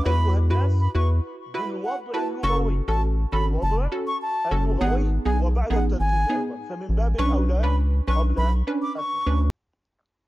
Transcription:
<<
  \new Staff \with { instrumentName = "Flute" } { \time 4/4 \key fis \minor \tempo 4 = 101 b''8 r16 b''16 r16 b''16 cis'''16 r8. b''16 r16 fis''16 r16 a''16 r16 | cis'''16 r8 a''16 r8 b''16 r16 a''16 r8 cis'''16 a''8. r16 | fis''16 r8 gis''16 r8 fis''16 r16 gis''8. r4 r16 | cis'''16 r8 b''16 r8 cis'''16 r16 b''16 r8 d'''16 cis'''8. r16 | }
  \new Staff \with { instrumentName = "Synth pluck" } { \time 4/4 \key fis \minor <e' fis' b'>8. <e' fis' b'>16 r8 <e' fis' b'>16 r8. <e' fis' b'>16 r8. <e' fis' b'>8 | <cis' fis' a'>8. <cis' fis' a'>16 r8 <cis' fis' a'>16 r8. <cis' fis' a'>16 r8. <cis' fis' a'>8 | <b dis' gis'>8. <b dis' gis'>16 r8 <b dis' gis'>16 r8. <b dis' gis'>16 r4 r16 | <cis' d' b'>8. <cis' d' b'>16 r8 <cis' d' b'>16 r8. <cis' d' b'>16 r8. <cis' d' b'>8 | }
  \new Staff \with { instrumentName = "Analog synth bass" } { \clef bass \time 4/4 \key fis \minor e,8. fis,8. e,8 r2 | fis,,8. a,,8. gis,,8 fis,,8 r4 fis,,8 | gis,,8. b,,8. a,,8 gis,,8 r4 a,,8 | b,,8. cis,8. b,,8 b,,8 r4 d,8 | }
>>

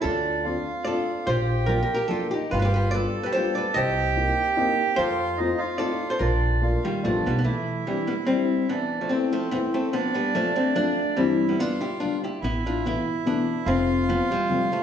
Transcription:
<<
  \new Staff \with { instrumentName = "Accordion" } { \time 3/4 \key bes \major \tempo 4 = 146 d'4 f'2 | g'2~ g'8 r8 | f'4 a'2 | g'2. |
f'4 ees'8 f'4. | d'4 f'4 d'4 | \key c \major e'2. | d'4 c'2 |
d'2. | e'4 f'4. r8 | e'2. | f'2. | }
  \new Staff \with { instrumentName = "Hollow-body jazz guitar" } { \time 3/4 \key bes \major << { a'2 d''4 | c''4 \tuplet 3/2 { bes'8 bes'8 bes'8 } a'8 g'8 | b'32 b'32 b'16 b'8 d''8. b'16 c''8 d''8 | ees''2~ ees''8 r8 |
c''2 d''8. c''16 | bes'4. g8 \tuplet 3/2 { a8. b8 b16 } | \key c \major a4 g8 b8 c'4 | b8. a16 c'8 a8 b8 c'8 |
b8 b8 a8 c'8 d'4 | c'8. b16 d'8 g'8 f'8 g'8 | e'8 f'8 e'4 d'4 | c'4 b8 g4 a8 | } \\ { f'2 a'4 | f'4 \tuplet 3/2 { f'8 r8 g'8 } f'8 ees'8 | g'16 g'16 g'8 b'8. g'16 g'8 b'8 | c''2~ c''8 r8 |
a'2 a'8. a'16 | f'4. ees8 f8 g16 r16 | e4 e8 g8 g4 | e8. f16 a8 f8 e8 a8 |
f8 g8 f8 a8 a4 | g8. g16 b8 e'8 d'8 e'8 | b8 d'8 b4 b4 | a4 f8 e4 f8 | } >> }
  \new Staff \with { instrumentName = "Upright piano" } { \time 3/4 \key bes \major r4 <a c' d' f'>8 r8 <a c' d' f'>8 r8 | r4 <f bes d' f'>8 r8 <f bes d' f'>8 r8 | r4 <g b d' f'>8 r8 <g b d' f'>8 r8 | r4 <bes c' ees' g'>8 r8 <bes c' ees' g'>8 r8 |
r4 <a c' ees' f'>8 r8 <a c' ees' f'>8 r8 | r4 <a bes d' f'>8 r8 <g b d' f'>8 r8 | \key c \major r4 <g c' d' e'>8 r8 <g c' d' e'>8 r8 | r4 <a b c' e'>8 r8 <a b c' e'>8 r8 |
r4 <f a c' d'>8 r8 <f a c' d'>8 r8 | <g, e g c' e'>4 <d g b d'>8 r8 <d g b d'>8 r8 | r4 <b, e a b>8 r8 <b, e a b>8 r8 | r4 <c f a c'>8 r8 <c f a c'>8 r8 | }
  \new Staff \with { instrumentName = "Upright bass" } { \clef bass \time 3/4 \key bes \major d,2 r4 | bes,,2 r4 | g,,2 r4 | c,2 r4 |
f,2 r4 | bes,,2 a,,8 b,,8 | \key c \major r2. | r2. |
r2. | r2. | a,,2 r4 | f,,2 r4 | }
>>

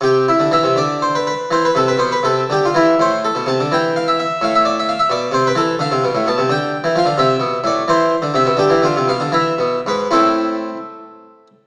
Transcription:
<<
  \new Staff \with { instrumentName = "Harpsichord" } { \time 6/8 \key c \major \tempo 4. = 83 g'8 e'8 e''8 d''8 c''16 b'16 b'8 | c''16 b'16 a'16 b'16 c''16 b'16 a'8 g'16 f'16 e'8 | c''8 a'8 a''8 g''8 f''16 e''16 e''8 | f''16 e''16 d''16 e''16 f''16 e''16 d''8 c''16 b'16 a'8 |
\key a \minor f''4 a''8 g''4 f''8 | e''4 d''8 c''4 e''8 | g'8 f'8 f''8 e''4 b'8 | a'2~ a'8 r8 | }
  \new Staff \with { instrumentName = "Harpsichord" } { \clef bass \time 6/8 \key c \major c8. d16 e16 c16 d4. | e8 c8 b,8 c8 d8 e8 | a,8. b,16 c16 d16 e4. | a,4. b,8 c8 e8 |
\key a \minor d16 c16 b,16 a,16 b,16 c16 d8. e16 f16 d16 | c8 b,8 a,8 e8. d16 c16 b,16 | d16 e16 d16 c16 b,16 d16 e8 b,8 gis,8 | <a, c' e'>4. r4. | }
>>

